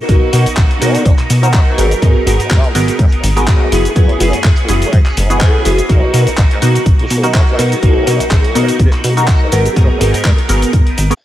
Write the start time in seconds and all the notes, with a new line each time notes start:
0.00 A#3
0.08 B1 F#3 A#3 B3 D#4 F#4 A#4, kick, closed hi-hat, shaker
0.22 B2
0.32 B2 F#3 A#3 B3 D#4 F#4 A#4, open hi-hat, shaker
0.45 B1 A#3 D#4 F#4, closed hi-hat, shaker
0.57 B1 F#3 A#3 D#4 F#4, kick, clap, closed hi-hat, shaker
0.71 closed hi-hat
0.80 B2 F#3 A#3 B3 D#4 F#4 A#4, open hi-hat, shaker
0.93 A#3 D#4 F#4, closed hi-hat, shaker
1.05 B1, kick, closed hi-hat, shaker
1.17 B2 A#3 D#4 F#4, clap, closed hi-hat
1.30 B2, open hi-hat, shaker
1.42 A#3 D#4 F#4 A#4, closed hi-hat, shaker
1.53 B1 F#3 A#3 D#4 F#4, kick, clap, closed hi-hat, shaker
1.77 G#1 F#3 B3 D#4 F#4 G#4 A#4, open hi-hat, shaker
1.91 closed hi-hat, shaker
2.01 G#2 F#3 B3 D#4 F#4 G#4 A#4, kick, closed hi-hat, shaker
2.16 G#1
2.25 G#1 F#3 B3 D#4 F#4 G#4 A#4, open hi-hat, shaker
2.38 G#2 B3 D#4 A#4, closed hi-hat, shaker
2.50 G#2 F#3 B3 D#4 A#4, kick, clap, closed hi-hat, shaker
2.64 closed hi-hat
2.73 G#1 F#3 B3 D#4 F#4 G#4 A#4, open hi-hat, shaker
2.87 B3 D#4 A#4, closed hi-hat, shaker
2.99 G#2, kick, closed hi-hat, shaker
3.11 G#1 B3 D#4 A#4, closed hi-hat
3.23 G#1, open hi-hat, shaker
3.35 B3 D#4 F#4 G#4 A#4, closed hi-hat, shaker
3.46 G#2 F#3 B3 D#4 A#4, kick, clap, closed hi-hat, shaker
3.71 F#1 E3 B3 C#4 E4 F#4 G#4, open hi-hat, shaker
3.85 closed hi-hat, shaker
3.95 F#2 E3 B3 C#4 E4 F#4 G#4, kick, closed hi-hat, shaker
4.09 F#1, closed hi-hat
4.20 F#1 E3 B3 C#4 E4 F#4 G#4, open hi-hat, shaker
4.32 F#2 B3 C#4 G#4, closed hi-hat, shaker
4.44 F#2 E3 B3 C#4 G#4, kick, clap, closed hi-hat, shaker
4.57 closed hi-hat
4.68 F#1 E3 B3 C#4 E4 F#4 G#4, open hi-hat, shaker
4.81 B3 C#4 G#4, closed hi-hat, shaker
4.93 F#2, kick, closed hi-hat, shaker
5.05 F#1 B3 C#4 G#4, clap, closed hi-hat
5.17 F#1, open hi-hat, shaker
5.29 B3 C#4 E4 F#4 G#4, closed hi-hat, shaker
5.40 F#2 E3 B3 C#4 G#4, kick, clap, closed hi-hat, shaker
5.64 F#1 E3 B3 C#4 E4 F#4 G#4, open hi-hat, shaker
5.78 closed hi-hat, shaker
5.88 B1 F#3 A#3 B3 D#4 F#4 A#4, kick, closed hi-hat, shaker
6.03 B2
6.12 B2 F#3 A#3 B3 D#4 F#4 A#4, open hi-hat, shaker
6.26 B1 A#3 D#4 F#4, closed hi-hat, shaker
6.37 B1 F#3 A#3 D#4 F#4, kick, clap, closed hi-hat, shaker
6.51 closed hi-hat
6.61 B2 F#3 A#3 B3 D#4 F#4 A#4, open hi-hat, shaker
6.74 A#3 D#4 F#4, closed hi-hat, shaker
6.86 B1, kick, closed hi-hat, shaker
6.98 B2 A#3 D#4 F#4, closed hi-hat
7.10 B2, open hi-hat, shaker
7.22 A#3 D#4 F#4 A#4, closed hi-hat, shaker
7.33 B1 F#3 A#3 D#4 F#4, kick, clap, closed hi-hat, shaker
7.57 B2 F#3 A#3 B3 D#4 F#4 A#4, open hi-hat, shaker
7.72 closed hi-hat, shaker
7.82 B1 F#3 A#3 B3 D#4 F#4 A#4, kick, closed hi-hat, shaker
7.96 B2
8.06 B2 F#3 A#3 B3 D#4 F#4 A#4, open hi-hat, shaker
8.19 B1 A#3 D#4 F#4, closed hi-hat, shaker
8.30 B1 F#3 A#3 D#4 F#4, kick, clap, closed hi-hat, shaker
8.44 closed hi-hat
8.54 B2 F#3 A#3 B3 D#4 F#4 A#4, open hi-hat, shaker
8.68 A#3 D#4 F#4, closed hi-hat, shaker
8.79 B1, kick, closed hi-hat, shaker
8.92 B2 A#3 D#4 F#4, clap, closed hi-hat
9.04 B2, open hi-hat, shaker
9.16 A#3 D#4 F#4 A#4, closed hi-hat, shaker
9.27 B1 F#3 A#3 D#4 F#4, kick, clap, closed hi-hat, shaker
9.51 G#1 F#3 B3 D#4 F#4 G#4 A#4, open hi-hat, shaker
9.65 closed hi-hat, shaker
9.76 G#2 F#3 B3 D#4 F#4 G#4 A#4, kick, closed hi-hat, shaker
9.90 G#1
10.00 G#1 F#3 B3 D#4 F#4 G#4 A#4, open hi-hat, shaker
10.13 B3 D#4 A#4, closed hi-hat, shaker
10.24 G#2 F#3 B3 D#4 A#4, kick, clap, closed hi-hat, shaker
10.38 closed hi-hat
10.48 G#1 F#3 B3 D#4 F#4 G#4 A#4, open hi-hat, shaker
10.61 B3 D#4 A#4, closed hi-hat, shaker
10.73 G#2, kick, closed hi-hat, shaker
10.85 G#1 B3 D#4 A#4, closed hi-hat
10.98 G#1, open hi-hat, shaker
11.10 B3 D#4 F#4 G#4 A#4, closed hi-hat, shaker